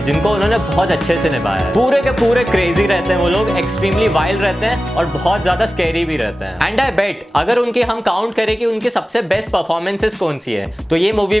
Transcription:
0.00 1.57 E3 medium
0.00 1.57 G#3 medium
0.00 0.13 C#4 medium
0.00 2.73 C#4 medium
0.00 0.14 E4 medium
0.00 0.14 G#4 medium
0.00 0.14 C#5 loud
0.13 0.35 C#2 medium
0.13 0.49 C#4 medium
0.13 0.49 E4 medium
0.13 0.49 G#4 medium
0.13 0.49 C#5 loud
0.13 kick loud
0.13 closed hi-hat medium
0.28 shaker soft
0.43 0.64 B1 loud
0.43 kick medium
0.43 closed hi-hat medium
0.43 shaker medium
0.58 shaker medium
0.72 0.93 B1 medium
0.72 0.98 C#4 medium
0.72 0.98 E4 medium
0.72 0.99 G#4 medium
0.72 0.99 C#5 loud
0.72 kick loud
0.72 closed hi-hat medium
0.87 shaker medium
1.01 1.22 B1 medium
1.01 snare loud
1.01 closed hi-hat medium
1.01 shaker medium
1.15 1.42 C#4 medium
1.15 1.42 E4 medium
1.15 1.42 G#4 medium
1.15 1.42 C#5 medium
1.15 shaker soft
1.30 1.51 B1 loud
1.30 open hi-hat medium
1.45 shaker medium
1.59 1.80 B1 loud
1.59 2.75 F#3 medium
1.59 2.75 A3 medium
1.59 2.12 E4 medium
1.59 2.12 F#4 medium
1.59 2.13 A4 medium
1.59 2.13 C#5 loud
1.59 kick loud
1.59 closed hi-hat medium
1.59 shaker medium
1.73 closed hi-hat soft
1.73 shaker medium
1.88 closed hi-hat medium
1.88 shaker medium
2.03 2.13 B1 loud
2.03 closed hi-hat medium
2.03 shaker soft
2.17 2.38 B1 loud
2.17 snare loud
2.17 closed hi-hat medium
2.17 shaker medium
2.32 shaker soft
2.47 2.68 C#2 medium
2.47 2.76 E4 medium
2.47 2.74 F#4 medium
2.47 2.76 A4 medium
2.47 2.75 C#5 medium
2.47 closed hi-hat medium
2.61 shaker soft
2.75 2.97 B1 loud
2.75 3.92 F#3 medium
2.75 3.91 B3 medium
2.75 2.99 C#4 medium
2.75 3.92 C#4 medium
2.75 2.99 F#4 medium
2.75 2.99 B4 medium
2.75 2.99 C#5 loud
2.75 kick medium
2.75 closed hi-hat medium
2.75 shaker medium
2.90 shaker medium
3.05 3.26 B1 medium
3.05 3.31 C#4 medium
3.05 3.31 F#4 medium
3.05 3.32 B4 medium
3.05 3.32 C#5 medium
3.05 closed hi-hat medium
3.19 shaker medium
3.33 3.55 B1 medium
3.33 snare medium
3.33 closed hi-hat medium
3.33 shaker medium
3.48 3.75 C#4 medium
3.48 3.75 F#4 medium
3.48 3.75 B4 medium
3.48 3.76 C#5 medium
3.48 high tom medium
3.48 shaker soft
3.63 3.84 B1 loud
3.63 mid tom medium
3.63 open hi-hat medium
3.77 floor tom medium
3.77 shaker medium
3.90 6.94 B1 medium
3.90 6.94 B2 medium
3.90 6.94 B3 medium
3.90 6.92 D#4 medium
3.90 6.95 D#4 medium
3.90 6.94 F#4 medium
3.90 6.95 F#4 medium
3.90 6.95 B4 medium
3.90 6.95 F#5 medium
3.90 kick loud
3.90 crash medium
3.90 shaker medium
3.95 6.97 D#5 medium

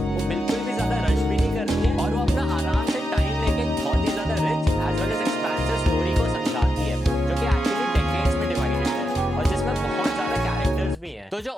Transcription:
0.00 0.31 F#1 loud
0.00 0.83 G#3 medium
0.00 0.83 C#4 medium
0.00 0.83 D#4 medium
0.00 1.66 D#4 medium
0.00 0.83 F#4 medium
0.00 0.83 A#4 loud
0.00 0.16 B4 medium
0.00 1.65 C#5 medium
0.00 1.65 F#5 loud
0.00 0.35 D#6 soft
0.19 closed hi-hat medium
0.48 snare loud
0.48 closed hi-hat medium
0.79 1.06 A#1 loud
0.79 closed hi-hat medium
1.08 1.36 C#2 loud
1.08 1.67 G#3 medium
1.08 1.69 C#4 medium
1.08 1.69 D#4 medium
1.08 1.68 F#4 medium
1.08 1.17 A4 medium
1.08 kick loud
1.08 closed hi-hat medium
1.16 1.72 A#4 loud
1.38 1.54 G#1 medium
1.38 kick loud
1.38 snare soft
1.38 closed hi-hat medium
1.68 1.84 E1 loud
1.68 2.17 G#3 medium
1.68 2.27 D4 medium
1.68 2.17 D4 loud
1.68 2.17 E4 medium
1.68 2.18 F#4 medium
1.68 2.27 B4 medium
1.68 2.18 B4 loud
1.68 2.27 G#5 medium
1.68 snare medium
1.68 closed hi-hat medium
1.84 1.97 F#1 medium
1.84 kick loud
1.98 2.26 D2 medium
1.98 closed hi-hat medium
2.28 2.70 D#2 loud
2.28 3.22 A#3 medium
2.28 3.22 C#4 medium
2.28 3.22 D#4 medium
2.28 2.36 F4 medium
2.28 4.63 G4 medium
2.28 3.22 C#5 loud
2.28 4.63 D#5 loud
2.28 4.63 A#5 loud
2.28 kick loud
2.28 closed hi-hat loud
2.35 3.25 G4 medium
2.59 closed hi-hat medium
2.74 kick loud
2.87 snare loud
2.87 closed hi-hat medium
3.18 3.45 C#2 loud
3.18 kick medium
3.18 closed hi-hat medium
3.47 3.75 D#2 medium
3.47 4.41 A#3 medium
3.47 4.41 C#4 medium
3.47 4.41 D#4 medium
3.47 4.41 G4 medium
3.47 4.42 C#5 loud
3.47 kick medium
3.47 closed hi-hat medium
3.77 4.05 A#5 medium
3.77 muted fingered electric bass stroke medium
3.77 snare soft
3.77 closed hi-hat medium
3.93 4.06 F2 medium
3.93 kick medium
4.06 4.35 G5 medium
4.06 muted fingered electric bass stroke soft
4.06 snare loud
4.06 closed hi-hat loud
4.25 4.37 D#2 medium
4.37 4.69 D#3 loud
4.37 4.65 D#5 medium
4.37 4.94 A#5 medium
4.37 closed hi-hat medium
4.66 5.09 G#1 loud
4.66 6.72 C3 medium
4.66 5.60 A#3 medium
4.66 6.72 A#3 medium
4.66 5.60 D#4 medium
4.66 5.61 F4 medium
4.66 6.72 F4 medium
4.66 7.02 F4 medium
4.66 5.61 G#4 medium
4.66 5.61 C5 loud
4.66 7.02 D#5 loud
4.66 7.02 A#5 loud
4.66 kick loud
4.66 closed hi-hat loud
4.98 closed hi-hat medium
5.25 snare loud
5.25 closed hi-hat medium
5.57 5.85 C2 medium
5.57 open hi-hat soft
5.86 6.13 D#2 loud
5.86 6.80 A#3 medium
5.86 6.80 D#4 medium
5.86 6.80 F4 medium
5.86 6.81 G#4 medium
5.86 6.81 C5 loud
5.86 kick loud
5.86 closed hi-hat medium
6.16 6.31 A#1 medium
6.16 kick loud
6.16 closed hi-hat medium
6.46 snare loud
6.46 closed hi-hat loud
6.62 6.75 C2 medium
6.62 kick loud
6.76 7.04 C2 loud
6.76 7.33 F5 medium
6.76 open hi-hat medium
7.06 7.48 C#2 loud
7.06 9.12 F3 medium
7.06 8.00 B3 medium
7.06 8.00 C#4 medium
7.06 9.12 C#4 medium
7.06 9.41 F4 medium
7.06 8.00 F4 medium
7.06 9.12 G#4 loud
7.06 8.00 G#4 medium
7.06 7.14 B4 medium
7.06 9.42 C#5 medium
7.06 9.41 G#5 loud
7.06 kick loud
7.06 closed hi-hat loud
7.14 8.04 C#5 loud
7.37 closed hi-hat medium
7.52 kick loud
7.65 snare loud
7.65 closed hi-hat medium
7.95 8.50 D#2 medium
7.95 kick medium
7.95 closed hi-hat medium
8.25 9.19 B3 medium
8.25 9.19 C#4 medium
8.25 9.19 F4 medium
8.25 9.20 G#4 medium
8.25 9.72 C#5 medium
8.25 9.20 C#5 loud
8.25 kick loud
8.25 closed hi-hat medium
8.55 8.84 C#2 medium
8.55 8.72 G#3 medium
8.55 8.71 F4 medium
8.55 snare soft
8.55 closed hi-hat medium
8.72 8.85 B3 medium
8.72 8.85 G#4 medium
8.85 9.02 C#4 medium
8.85 9.01 A#4 medium
8.85 snare medium
8.85 closed hi-hat medium
9.02 9.15 B3 medium
9.02 9.15 G#4 medium
9.15 9.43 F1 loud
9.15 9.31 B3 medium
9.15 9.31 G4 medium
9.15 closed hi-hat medium
9.32 9.61 B3 medium
9.32 9.60 G#4 medium
9.45 9.87 F#1 loud
9.45 10.92 D#3 medium
9.45 9.52 A3 medium
9.45 10.92 C#4 medium
9.45 10.39 D#4 medium
9.45 10.95 D#4 medium
9.45 10.39 F#4 medium
9.45 10.92 F#4 medium
9.45 10.40 G#4 medium
9.45 10.40 C#5 loud
9.45 10.95 C#5 medium
9.45 10.95 G#5 loud
9.45 kick loud
9.45 closed hi-hat loud
9.51 10.42 A#3 medium
9.76 closed hi-hat medium
10.04 snare loud
10.04 closed hi-hat medium
10.35 10.63 A#1 loud
10.35 closed hi-hat medium
10.65 10.92 C#2 loud
10.65 10.95 A#3 medium
10.65 10.95 D#4 medium
10.65 10.95 F#4 medium
10.65 10.95 G#4 medium
10.65 10.95 C#5 loud
10.65 kick medium
10.65 closed hi-hat medium

